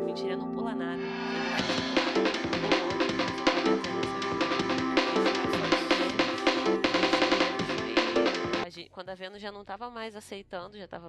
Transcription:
Already playing: F3 A#3 C4 G4 A5
0.84 reverse cymbal
1.59 D1 C4 E4 F4 G4, kick, crash, ride
1.69 snare
1.78 kick, ride
1.97 snare, open hi-hat
2.07 snare
2.15 G3 C4 E4 F4 A4, ride
2.25 snare
2.34 ride
2.44 kick
2.53 A1, snare, ride
2.63 snare
2.72 snare, ride
2.90 kick, ride
3.00 snare
3.09 D1, kick, ride
3.19 snare
3.28 kick, ride
3.38 ride
3.47 snare, ride
3.57 snare
3.65 G3 C4 E4 F4 A4, ride
3.84 D1, ride
4.03 kick, ride
4.22 ride
4.32 kick
4.41 snare, ride
4.51 snare
4.59 D1, kick, ride
4.69 snare
4.78 kick, ride
4.97 snare, open hi-hat
5.07 snare
5.15 G3 C4 E4 F4 A4, ride
5.26 snare
5.35 ride
5.44 kick
5.53 A1, snare, ride
5.63 snare
5.72 snare, ride
5.91 snare, open hi-hat
6.01 snare
6.09 D1, ride
6.19 snare, open hi-hat
6.28 snare
6.38 ride
6.47 snare, open hi-hat
6.57 snare
6.65 G3 C4 E4 F4 A4, ride
6.84 D1, snare, open hi-hat
6.94 snare, open hi-hat
7.03 snare, open hi-hat
7.13 snare, open hi-hat
7.22 snare, open hi-hat
7.32 snare, open hi-hat
7.40 snare, ride
7.59 G1 A#3 C4 A4, kick, ride
7.69 snare
7.78 kick, ride
7.97 snare, open hi-hat
8.07 snare
8.16 C4 F4 A4 A#4 D5, ride
8.26 snare
8.34 ride
8.44 kick
8.53 D1, snare, ride

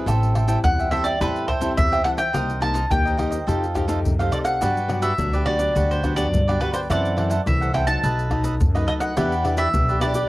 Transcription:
Already playing: G3 C4 E4
0.06 A1 A2 A4 C5 E5 G5, pandeiro, tamborim, shaker, surdo
0.23 pandeiro, shaker
0.35 A4 C5 E5 G5, pandeiro, tamborim
0.47 G3 C4 E4 A4 C5 E5 G5, pandeiro, shaker
0.64 E2 E3 F#5, pandeiro, shaker, surdo
0.79 C5 E5 G5, pandeiro, shaker
0.91 G3 C4 E4 A4 C5 E5 G5, pandeiro, tamborim
1.04 C5 D5 E5 G5, pandeiro, shaker
1.21 E2 A2 G3 C4 E4 A4 B4 C5 E5 G5, pandeiro, shaker, surdo
1.36 pandeiro, shaker
1.48 A4 C5 E5 G5, pandeiro, tamborim, surdo
1.61 G3 C4 E4 A4 C5 E5 G5, pandeiro, shaker
1.77 E2 E3 E5, pandeiro, shaker, surdo
1.92 C5 E5 G5, pandeiro, tamborim, shaker
2.04 G3 C4 E4 A4 C5 E5 F#5 G5, pandeiro, tamborim
2.17 C5 E5 G5, pandeiro, tamborim, shaker
2.33 C2 C3 A#3 D#4 G4 A#4 C5 D#5, pandeiro, tamborim, shaker, surdo
2.50 pandeiro, shaker
2.61 A#3 D#4 G4 A#4 C5 D#5 A5, pandeiro, tamborim
2.74 D#4 A#4 C5 D#5, pandeiro, shaker
2.91 D#2 G2 A#3 D#4 G4 G5, pandeiro, shaker, surdo
3.05 A#4 C5 D#5, pandeiro, shaker
3.18 A#3 D#4 G4 A#4 C5 D#5, pandeiro, tamborim
3.31 A#4 C5 D#5, pandeiro, shaker
3.47 F2 F3 A3 D#4 G4 A4 C5 F5, pandeiro, shaker, surdo
3.64 pandeiro, shaker
3.74 A3 D#4 G4 A4 C5 F5, pandeiro, tamborim, shaker, surdo
3.88 A3 D#4 G4 A4 C5 F5, pandeiro, shaker
4.05 F#2 C3, pandeiro, shaker, surdo
4.19 A3 D#4 G4 A4 C5 F5, pandeiro, tamborim, shaker
4.32 D#4 A4 C5 D5 F5, pandeiro, tamborim, shaker
4.44 A4 C5 F5 F#5, pandeiro, tamborim, shaker
4.61 G2 F#3 B3 D4 F#4 G4 B4 D5, pandeiro, tamborim, shaker, surdo
4.77 pandeiro, shaker
4.88 F#3 B3 D4 F#4 G4 B4 D5, pandeiro, tamborim
5.02 F#4 G4 B4 D5 E5, pandeiro, shaker
5.18 D2 D3 F#3 B3 D4, pandeiro, shaker, surdo
5.33 G4 B4 D5, pandeiro, shaker
5.45 F#3 B3 D4 F#4 G4 B4 D5, pandeiro, tamborim
5.59 F#3 B3 D4 G4 B4 D5, pandeiro, shaker
5.75 D2 G2 F#4 G4 B4 D5, pandeiro, shaker, surdo
5.91 C5, pandeiro, shaker
6.03 F#3 B3 D4 F#4 G4 B4 D5, pandeiro, tamborim, shaker, surdo
6.16 F#3 B3 D4 F#4 G4 B4 D5, pandeiro, shaker
6.32 G2 D3, pandeiro, shaker, surdo
6.48 F#3 B3 D4 G4 B4 D5, pandeiro, tamborim, shaker
6.60 F#4 G4 B4 D5, pandeiro, tamborim
6.73 G4 B4 C5 D5, pandeiro, tamborim, shaker
6.89 F#2 E3 A3 C4 E4 A4 C5 D5 F#5, pandeiro, tamborim, shaker, surdo
7.05 pandeiro, shaker
7.16 E3 A3 C4 E4 A4 C5 F#5, pandeiro, tamborim
7.30 E4 A4 C5 F#5, pandeiro, shaker
7.46 C2 F#2 E3 A3 C4 E5, pandeiro, shaker, surdo
7.61 A4 C5 F#5, pandeiro, shaker
7.74 E3 A3 C4 E4 A4 C5 F#5 G5, pandeiro, tamborim
7.87 F#3 A3 D#4 A4 C5 F#5 A5, pandeiro, shaker
8.03 B1 B2 A4 B4 D#5, pandeiro, shaker, surdo
8.19 pandeiro, shaker
8.30 F#3 A3 D#4 A4 B4 D#5, pandeiro, tamborim, surdo
8.44 A4 B4 D#5, pandeiro, shaker
8.60 F#2, pandeiro, shaker, surdo
8.75 F#3 A3 D#4 B4 D#5, pandeiro, tamborim, shaker
8.87 A4 B4 D#5, pandeiro, tamborim
9.00 B4 D#5 F#5, pandeiro, tamborim, shaker
9.17 E2 E3 B3 D4 E4 G4 B4 D5, pandeiro, tamborim, shaker, surdo
9.32 pandeiro, shaker
9.44 B3 D4 E4 G4 B4 D5, pandeiro, tamborim
9.57 E4 G4 B4 D5 E5, pandeiro, shaker
9.74 B1 B2 B3 D4 G4, pandeiro, shaker, surdo
9.89 G4 B4 D5, pandeiro, shaker
10.01 B3 D4 E4 G4 B4 D5, pandeiro, tamborim, shaker
10.14 B3 D4 G4 B4 D5, pandeiro, shaker

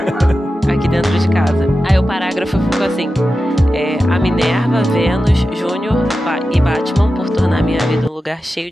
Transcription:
Already playing: F#3 A3 C#4 E4 G#4 F#5 G#5 E6
0.20 kick, closed hi-hat
0.62 C#2 F#3 A3 C#4 E4 G#4, closed hi-hat
0.84 E1
1.05 F#2, clap, closed hi-hat
1.26 F#3 A3 C#4 E4 G#4
1.47 E2, closed hi-hat
1.68 F#1
1.89 B1 F#3 B3 C#4 D#4 A4 C#5 B5 D#6, kick, closed hi-hat
2.31 closed hi-hat
2.53 A1 F#3 B3 C#4 D#4 B4
2.73 clap, closed hi-hat
3.16 B2 F#3 B3 C#4 D#4 A4, closed hi-hat
3.58 kick, closed hi-hat
4.00 F#2 F#3 B3 C#4 D#4 A4, closed hi-hat
4.21 A1
4.42 B2, clap, closed hi-hat
4.64 F#3 B3 C#4 D#4 A4
4.84 A2, closed hi-hat
5.06 B1
5.27 B1 F#3 B3 C#4 D#4 A4, kick, closed hi-hat
5.69 closed hi-hat
5.90 A1 F#3 B3 C#4 D#4 B4
6.11 clap, closed hi-hat
6.54 B2 F#3 B3 C#4 D#4 A4, kick, closed hi-hat
6.75 closed hi-hat
6.96 kick, closed hi-hat
7.38 F#2 F#3 B3 C#4 D#4 A4, closed hi-hat
7.60 A1
7.81 B2, clap, closed hi-hat
8.02 F#3 B3 C#4 D#4 A4

